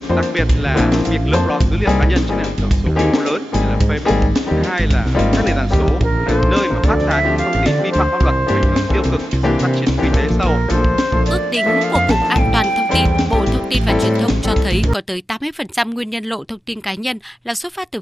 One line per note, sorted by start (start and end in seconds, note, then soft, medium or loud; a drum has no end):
0.09 0.20 F2 medium
0.09 0.26 F3 medium
0.09 0.26 A#3 medium
0.09 0.26 C4 medium
0.09 0.26 D4 medium
0.09 0.26 C5 medium
0.23 hi-hat pedal medium
0.23 ride medium
0.35 0.61 A#1 medium
0.35 0.42 D4 soft
0.35 0.43 A4 soft
0.35 ride medium
0.49 kick medium
0.49 hi-hat pedal medium
0.49 ride medium
0.65 0.76 D2 medium
0.74 1.10 F3 medium
0.74 1.10 A#3 medium
0.74 1.10 C4 medium
0.74 1.10 D4 medium
0.74 1.11 E4 loud
0.74 hi-hat pedal medium
0.74 ride medium
0.79 1.01 A#1 loud
0.92 snare loud
0.92 ride medium
1.05 1.33 A1 medium
1.05 1.31 F5 medium
1.05 hi-hat pedal medium
1.05 ride medium
1.32 1.45 F2 medium
1.32 1.58 F3 medium
1.32 1.58 A#3 medium
1.32 1.58 C4 medium
1.32 1.59 D4 medium
1.32 1.58 C5 medium
1.32 1.59 A5 medium
1.32 hi-hat pedal medium
1.32 ride medium
1.48 muted fretless electric bass stroke soft
1.61 1.83 G#1 medium
1.61 kick loud
1.61 hi-hat pedal medium
1.61 ride medium
1.74 1.81 D#4 soft
1.74 1.81 G#4 soft
1.86 2.30 C2 medium
1.86 2.04 G3 loud
1.86 2.04 A#3 medium
1.86 2.05 C4 medium
1.86 2.05 D#4 medium
1.86 2.05 G#4 loud
1.86 hi-hat pedal medium
1.86 ride medium
2.03 kick medium
2.16 2.23 D#4 soft
2.16 2.23 A#4 soft
2.16 snare medium
2.16 hi-hat pedal medium
2.16 ride medium
2.29 2.53 G1 medium
2.29 2.46 G3 medium
2.29 2.46 A#3 medium
2.29 2.46 C4 medium
2.29 2.46 D#4 medium
2.29 2.46 G#4 medium
2.44 hi-hat pedal medium
2.44 ride medium
2.56 2.88 G1 medium
2.56 2.63 D#4 soft
2.56 2.63 G4 soft
2.56 ride medium
2.71 kick medium
2.71 hi-hat pedal medium
2.71 ride medium
2.86 3.09 D#2 medium
2.96 3.31 A#3 medium
2.96 3.31 C4 medium
2.96 3.32 D#4 medium
2.96 3.31 G4 medium
2.96 3.31 G#4 loud
2.96 hi-hat pedal medium
2.96 ride medium
3.13 snare loud
3.26 hi-hat pedal medium
3.26 ride medium
3.52 3.77 G#1 medium
3.52 3.78 G3 medium
3.52 3.78 A#3 medium
3.52 3.78 C4 medium
3.52 3.79 D#4 medium
3.52 3.79 G#4 medium
3.52 hi-hat pedal medium
3.52 ride medium
3.80 3.93 G#2 medium
3.80 kick loud
3.80 hi-hat pedal medium
3.80 ride medium
3.95 4.01 D#4 soft
3.95 4.02 A#4 soft
3.95 snare soft
4.05 4.24 G3 loud
4.05 4.24 A#3 loud
4.05 4.24 C4 medium
4.05 4.24 D#4 medium
4.05 4.25 G#4 loud
4.05 hi-hat pedal medium
4.05 ride medium
4.10 4.32 G#1 medium
4.22 kick medium
4.34 4.42 D#4 soft
4.34 4.42 F4 soft
4.34 snare loud
4.34 hi-hat pedal medium
4.34 ride medium
4.46 4.65 G3 medium
4.46 4.65 A#3 medium
4.46 4.65 C4 medium
4.46 4.65 D#4 medium
4.46 4.65 G4 medium
4.51 4.62 D#2 medium
4.63 hi-hat pedal medium
4.63 ride medium
4.76 5.01 G#1 medium
4.76 4.83 D#4 soft
4.76 4.83 G#4 soft
4.76 ride medium
4.90 kick medium
4.90 hi-hat pedal medium
4.90 ride medium
5.05 5.16 C2 medium
5.05 snare soft
5.15 5.50 G3 loud
5.15 5.50 A#3 medium
5.15 5.51 C4 medium
5.15 5.51 D#4 medium
5.15 5.51 F4 loud
5.15 5.43 D#5 medium
5.19 5.41 G#1 medium
5.19 hi-hat pedal medium
5.19 ride medium
5.33 snare loud
5.33 ride medium
5.44 5.75 G1 medium
5.44 5.71 F5 medium
5.44 hi-hat pedal medium
5.44 ride medium
5.70 5.86 D#2 medium
5.70 5.97 G3 medium
5.70 5.97 A#3 medium
5.70 5.98 C4 medium
5.70 5.98 D#4 medium
5.70 5.98 G4 medium
5.70 5.98 G5 medium
5.70 kick medium
5.70 hi-hat pedal medium
5.70 ride soft
5.88 muted fretless electric bass stroke soft
5.88 kick medium
6.01 6.24 A#1 medium
6.01 6.27 A#4 medium
6.01 kick medium
6.01 ride medium
6.26 6.51 A#1 medium
6.26 6.53 F3 medium
6.26 6.53 A3 medium
6.26 6.53 A#3 medium
6.26 6.53 D4 medium
6.26 6.54 A4 medium
6.26 hi-hat pedal medium
6.26 ride medium
6.30 6.87 C5 medium
6.43 kick medium
6.56 snare medium
6.56 ride medium
6.70 6.82 A#1 medium
6.70 6.82 F3 medium
6.70 6.82 A3 medium
6.70 6.84 A#3 medium
6.70 6.82 D4 medium
6.70 6.84 A#4 medium
6.84 7.41 D2 medium
6.84 7.17 F3 medium
6.84 7.17 A3 medium
6.84 7.17 C4 medium
6.84 7.17 D4 medium
6.84 7.18 A4 medium
6.84 7.13 D5 medium
6.84 kick medium
6.84 hi-hat pedal medium
6.84 ride medium
6.99 snare soft
7.11 7.37 E5 medium
7.11 ride medium
7.24 7.58 F3 medium
7.24 7.58 A3 medium
7.24 7.58 C4 medium
7.24 7.59 D4 medium
7.24 7.59 G4 medium
7.38 7.68 F5 medium
7.38 hi-hat pedal medium
7.38 ride medium
7.53 7.65 A1 medium
7.53 ride medium
7.66 7.79 D3 medium
7.66 7.91 D5 medium
7.66 snare medium
7.66 ride medium
7.78 7.96 F3 medium
7.78 7.96 A3 medium
7.78 7.96 C4 medium
7.78 7.96 D4 medium
7.78 7.97 G4 medium
7.92 8.07 D2 medium
7.92 8.99 C5 medium
7.92 hi-hat pedal medium
7.92 ride medium
8.06 8.14 D4 soft
8.06 8.14 C5 soft
8.20 8.44 C2 medium
8.20 kick medium
8.20 ride medium
8.46 8.84 G2 medium
8.46 8.73 E3 medium
8.46 8.73 A#3 medium
8.46 8.74 C4 medium
8.46 8.74 D4 medium
8.46 8.74 G4 medium
8.46 hi-hat pedal medium
8.46 ride medium
8.63 kick medium
8.63 ride soft
8.76 snare medium
8.76 ride medium
8.89 9.23 E3 medium
8.89 9.24 A#3 medium
8.89 9.24 C4 medium
8.89 9.24 D4 medium
8.89 9.24 A4 medium
8.89 muted fretless electric bass stroke soft
8.89 kick medium
9.04 9.17 C2 medium
9.04 hi-hat pedal medium
9.04 ride medium
9.18 muted fretless electric bass stroke soft
9.18 snare soft
9.31 9.55 C2 medium
9.31 ride medium
9.43 9.78 E3 loud
9.43 9.79 A#3 loud
9.43 9.79 C4 medium
9.43 9.78 D4 medium
9.43 9.79 G4 loud
9.59 9.83 C3 medium
9.59 hi-hat pedal medium
9.59 ride soft
9.73 ride medium
9.86 10.00 C2 medium
9.86 snare medium
9.86 ride medium
9.98 10.13 E3 medium
9.98 10.11 A#3 medium
9.98 10.14 C4 medium
9.98 10.12 D4 medium
9.98 10.13 G4 medium
9.98 snare soft
10.03 10.13 C2 medium
10.12 10.58 F3 medium
10.12 10.58 A3 medium
10.12 10.58 A#3 medium
10.12 10.59 D4 medium
10.12 10.59 A4 medium
10.12 muted fretless electric bass stroke soft
10.12 kick medium
10.12 snare soft
10.12 hi-hat pedal medium
10.12 ride medium
10.28 10.41 A#1 medium
10.28 ride medium
10.42 10.66 A#1 medium
10.42 10.72 A#4 medium
10.42 ride medium
10.68 10.93 A#1 medium
10.68 10.94 F3 medium
10.68 10.95 A3 medium
10.68 10.95 A#3 medium
10.68 10.95 D4 medium
10.68 10.95 A4 medium
10.68 11.26 C5 medium
10.68 hi-hat pedal medium
10.68 ride medium
10.84 kick medium
10.98 snare medium
10.98 ride medium
11.11 11.35 A#1 medium
11.11 11.45 F3 medium
11.11 11.45 A3 medium
11.11 11.45 A#3 medium
11.11 11.46 D4 medium
11.11 11.46 A4 medium
11.11 kick medium
11.26 11.52 D5 medium
11.26 hi-hat pedal medium
11.26 ride medium
11.54 11.85 E5 medium
11.54 ride medium
11.66 12.00 F3 medium
11.66 12.00 A3 medium
11.66 12.00 A#3 medium
11.66 12.00 D4 medium
11.66 12.00 A4 medium
11.81 12.12 F5 medium
11.81 hi-hat pedal medium
11.81 ride medium
11.95 12.06 F2 medium
11.95 ride medium
12.08 12.20 A#1 medium
12.08 12.40 A5 medium
12.08 snare loud
12.08 ride medium
12.22 12.35 F3 medium
12.22 12.33 A3 medium
12.22 12.35 A#3 medium
12.22 12.36 D4 medium
12.22 12.33 A4 medium
12.22 snare soft
12.34 12.59 A1 medium
12.34 12.80 G3 medium
12.34 12.80 A3 medium
12.34 12.80 C4 medium
12.34 12.80 E4 medium
12.34 12.80 A4 medium
12.34 kick medium
12.34 hi-hat pedal medium
12.34 ride medium
12.39 13.47 G5 medium
12.64 ride medium
12.89 13.15 G3 medium
12.89 13.15 A3 medium
12.89 13.15 C4 medium
12.89 13.16 E4 medium
12.89 13.16 C5 medium
12.89 hi-hat pedal medium
12.89 ride medium
12.93 13.27 E2 medium
13.05 kick medium
13.05 ride soft
13.18 snare medium
13.18 ride medium
13.33 13.66 G3 medium
13.33 13.66 A3 medium
13.33 13.66 C4 medium
13.33 13.67 E4 medium
13.33 13.67 G4 medium
13.33 kick medium
13.46 13.58 A1 medium
13.46 hi-hat pedal medium
13.46 ride medium
13.62 muted fretless electric bass stroke soft
13.74 13.97 A1 medium
13.74 ride medium
13.88 14.21 G3 loud
13.88 14.22 A3 medium
13.88 14.22 C4 medium
13.88 14.22 E4 medium
13.88 14.22 A4 loud
14.01 14.25 A2 medium
14.01 hi-hat pedal medium
14.01 ride soft
14.15 ride medium
14.28 14.41 A1 medium
14.28 snare loud
14.28 ride medium
14.44 14.55 A1 medium
14.44 14.60 G3 medium
14.44 14.60 A3 medium
14.44 14.60 C4 medium
14.44 14.60 E4 medium
14.44 14.61 A4 medium
14.56 muted fretless electric bass stroke soft
14.56 kick medium
14.56 hi-hat pedal medium
14.56 ride soft
14.70 14.82 A1 medium
14.70 14.77 E4 soft
14.70 14.78 A4 soft
14.70 ride medium
14.83 14.94 A#1 medium
14.83 14.94 A#4 medium
14.83 kick medium
14.83 ride medium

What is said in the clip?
Đặc biệt là việc lộ lọt dữ liệu cá nhân trên nền tảng số quy mô lớn như là Facebook. Thứ hai là các nền tảng số là nơi mà phát tán cái thông tin vi phạm pháp luật, ảnh hưởng tiêu cực đến sự phát triển kinh tế xã hội. Ước tính của Cục An toàn Thông tin, Bộ Thông tin và Truyền thông cho thấy có tới 80% nguyên nhân lộ thông tin cá nhân là xuất phát từ